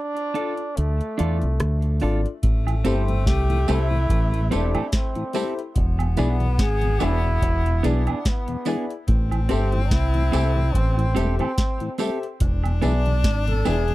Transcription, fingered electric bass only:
0.78 D2
1.20 E2
1.44 C2
1.61 D2
2.03 G#1
2.44 A1
2.86 G1
3.27 C2
3.70 C2
4.10 A1
4.53 E1
5.77 E1
6.19 B1
6.59 G#1
7.03 E1
7.42 E1
7.85 B1
9.09 A1
9.52 G1
9.92 C2
10.34 C2
10.75 A1
11.17 E1
12.41 E1
12.84 B1
13.24 G#1
13.67 E1

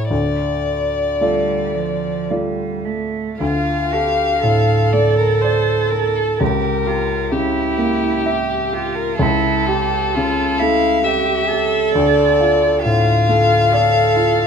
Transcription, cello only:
1.20 G3
1.74 F3
2.29 G3
2.85 A3
3.40 F4
3.94 G4
4.45 A4
6.39 G4
6.86 F4
7.34 E4
8.27 G4
8.73 F4
9.21 E4
9.66 G4
10.15 F4
10.59 E4
11.04 G4
11.48 A4
12.82 F4
13.72 A4

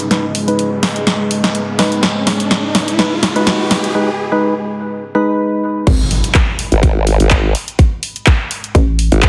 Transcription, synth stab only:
0.11 G#3 D#4 B4
0.48 G#3 D#4 B4
1.79 G#3 D#4 B4
2.99 G#3 D#4 B4
3.36 G#3 D#4 B4
3.95 G#3 D#4 B4
4.32 G#3 D#4 B4
5.15 G#3 D#4 B4

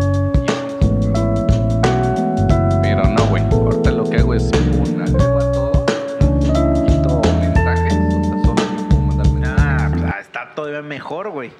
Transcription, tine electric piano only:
Already playing: C#4 C#5
0.82 E3 G#3 A3 B3
1.15 E4 E5
1.83 F#4 F#5
2.17 E3 G#3 A3 B3
2.50 E4 E5
3.52 E3 A3 B3 G#4 A4
4.53 D#3 F3 A#3 D4
5.14 C5
5.20 C#4 C#5
6.22 E3 A3 C#4 D4
6.49 D#5
6.55 E4 E5
7.56 A4 A5
7.91 F#3 G3 A3 D4

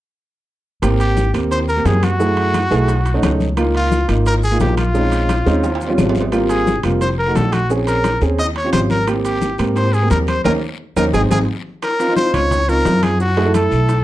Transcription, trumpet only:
1.00 G4
1.51 C5
1.69 A#4
1.86 G#4
2.04 F#4
3.76 F4
4.27 A#4
4.44 G#4
4.61 G4
4.78 F4
6.50 G#4
7.01 C5
7.19 A#4
7.36 A4
7.53 F#4
7.88 A#4
8.39 D#5
8.57 C#5
8.73 C5
8.91 A#4
9.25 G4
9.76 C5
9.94 G#4
10.11 A#4
10.28 C5
10.45 A#4
10.97 A#4
11.13 G#4
11.31 G#4
11.83 A#4
12.17 C5
12.34 C#5
12.69 A#4
13.03 G#4
13.21 F#4
13.55 A4

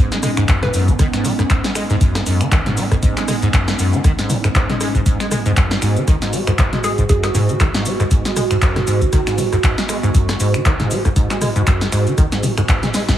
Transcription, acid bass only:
0.12 G#3
0.23 G#3
0.37 G#2
0.48 F#2
0.63 G#2
0.74 F#2
0.88 D#3
0.99 D#3
1.14 G#2
1.25 G#3
1.39 G#2
1.50 G#2
1.64 G#3
1.76 G#3
1.90 G#2
2.01 F#2
2.15 G#2
2.27 F#2
2.41 D#3
2.52 D#3
2.66 G#2
2.77 G#3
2.92 G#2
3.03 G#2
3.17 G#3
3.28 G#3
3.42 G#2
3.53 F#2
3.68 G#2
3.79 F#2
3.93 D#3
4.05 D#3
4.19 G#2
4.30 G#3
4.44 G#2
4.55 G#2
4.69 G#3
4.81 G#3
4.95 G#2
5.06 G#2
5.20 G#3
5.31 G#3
5.46 G#2
5.57 F#2
5.71 G#2
5.82 G#2
5.97 D#3
6.08 D#3
6.22 G#2
6.33 G#3
6.47 G#2
6.58 G#2
6.73 G#3
6.84 G#3
6.98 G#2
7.09 F#2
7.24 G#2
7.35 G#2
7.49 D#3
7.60 D#3
7.74 G#2
7.86 G#3
8.00 G#2
8.11 G#2
8.26 G#3
8.37 G#3
8.51 G#2
8.62 F#2
8.76 G#2
8.87 G#2
9.02 D#3
9.13 D#3
9.27 G#2
9.38 G#3
9.52 G#2
9.64 G#2
9.78 G#3
9.89 G#3
10.03 G#2
10.14 F#2
10.29 G#2
10.40 G#2
10.54 D#3
10.65 D#3
10.80 G#2
10.91 G#3
11.05 G#2
11.16 G#2
11.31 G#3
11.42 G#3
11.56 G#2
11.67 F#2
11.81 G#2
11.92 G#2
12.07 D#3
12.18 D#3
12.32 G#2
12.43 G#3
12.58 G#2
12.69 G#2
12.83 G#3
12.94 G#3
13.08 G#2

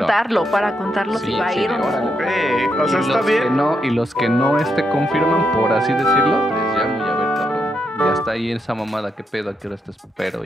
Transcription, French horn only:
0.37 A3
0.61 A3
0.85 A3
1.08 A3
1.32 A3
1.55 A3
1.78 A3
2.01 A3
2.25 G3
2.72 G3
3.20 F#3
4.16 D3
4.28 F#3
4.40 B3
4.52 D4
4.63 B2
4.74 D3
4.86 G3
4.98 B3
5.09 B2
5.21 E3
5.32 G3
5.44 B3
5.56 G3
5.67 E3
5.78 B2
5.90 E3
6.03 B3
6.50 A3
6.99 A3
7.99 F#3

